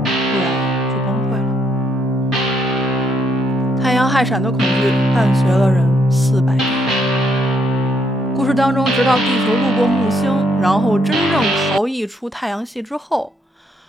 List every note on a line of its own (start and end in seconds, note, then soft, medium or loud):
0.06 2.31 C3 medium
0.06 2.33 G3 medium
0.06 2.35 C4 medium
2.33 4.59 C3 medium
2.33 4.59 G3 medium
2.33 4.60 C4 medium
4.60 6.57 C3 medium
4.60 6.61 G3 medium
4.60 6.58 C4 medium
6.59 6.86 C3 soft
6.59 6.88 G3 medium
6.59 6.86 C4 medium
6.87 8.85 C3 medium
6.87 8.87 G3 medium
6.87 8.85 C4 medium
8.86 9.14 C3 medium
8.86 9.16 G3 medium
8.86 9.13 C4 medium
9.14 11.12 G2 medium
9.14 11.13 D3 medium
9.14 11.13 G3 medium
11.13 11.40 G2 medium
11.13 11.41 D3 medium
11.13 11.44 G3 medium
11.41 11.78 G2 medium
11.41 11.78 D3 medium
11.41 11.78 G3 medium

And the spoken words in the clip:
不然就崩溃了。太阳害闪的恐惧伴随了人四百年。故事当中，直到地球路过木星，然后真正逃逸出太阳系之后，